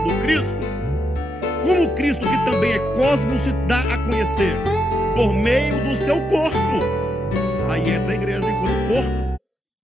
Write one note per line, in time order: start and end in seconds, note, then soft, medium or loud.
0.00 0.31 C#5 soft
0.08 0.33 G1 loud
0.08 1.13 G3 medium
0.08 0.57 B3 medium
0.08 0.57 F4 medium
0.08 0.35 G4 medium
0.08 0.57 A4 medium
0.08 1.49 B4 soft
0.35 0.89 G1 medium
0.35 0.85 F4 medium
0.62 1.38 B3 soft
0.62 1.38 F4 medium
0.62 1.38 A4 medium
0.89 1.13 D2 medium
1.15 2.18 D2 medium
1.15 2.20 D3 medium
1.42 2.18 B3 medium
1.42 2.18 F4 medium
1.42 2.18 A4 medium
1.42 2.18 D5 medium
1.71 2.25 G4 medium
2.22 2.47 F#1 medium
2.22 3.27 F#3 medium
2.22 2.98 C#4 medium
2.22 2.99 E4 medium
2.22 2.99 A4 medium
2.22 2.52 A4 loud
2.49 3.04 F#1 medium
2.49 3.90 A4 soft
2.49 3.01 C#5 loud
2.67 4.06 C#5 soft
2.86 4.22 E5 soft
3.02 3.28 C#2 medium
3.02 3.79 C#4 medium
3.02 3.79 E4 medium
3.02 3.79 A4 medium
3.02 3.81 B4 medium
3.29 4.33 C#2 medium
3.29 4.34 C#3 medium
3.83 4.32 C#4 soft
3.83 4.33 E4 soft
3.83 4.33 A4 medium
4.12 4.38 A4 loud
4.37 4.62 F1 medium
4.37 5.41 F3 medium
4.37 4.71 A3 medium
4.37 4.72 D#4 medium
4.37 4.72 G4 medium
4.37 4.65 G4 medium
4.64 5.18 F1 medium
4.64 5.68 A4 medium
4.91 5.44 A3 soft
4.91 5.44 D#4 soft
4.91 5.44 G4 medium
5.17 5.43 C2 medium
5.17 6.58 B4 soft
5.36 6.74 D5 soft
5.44 6.48 C2 medium
5.44 6.49 C3 medium
5.54 6.53 D#5 soft
5.71 6.47 A3 medium
5.71 6.47 D#4 medium
5.71 6.47 G4 medium
6.00 6.54 G4 medium
6.51 6.76 E1 loud
6.51 7.56 E3 medium
6.51 7.28 G3 medium
6.51 7.28 D4 medium
6.51 7.28 F#4 medium
6.51 6.80 A4 medium
6.78 7.32 E1 medium
6.78 7.35 B4 loud
6.78 8.19 C#5 medium
7.31 7.57 B1 medium
7.31 7.81 G3 medium
7.31 7.81 D4 medium
7.31 7.81 F#4 medium
7.36 8.42 C#5 medium
7.58 8.62 B1 loud
7.58 8.63 B2 medium
7.58 8.89 A4 soft
7.85 8.61 G3 medium
7.85 8.61 D4 medium
7.85 8.62 F#4 medium
8.42 8.68 A4 medium
8.65 8.91 C2 medium
8.65 9.38 C3 medium
8.65 9.19 A#3 medium
8.65 9.19 D4 medium
8.65 9.19 E4 medium
8.65 8.95 G4 medium
8.93 9.38 C2 loud
8.93 9.38 F#4 medium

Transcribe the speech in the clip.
do Cristo, como Cristo, que também é cosmo, se dá a conhecer? Por meio do seu corpo. Aí entra a igreja enquanto corpo.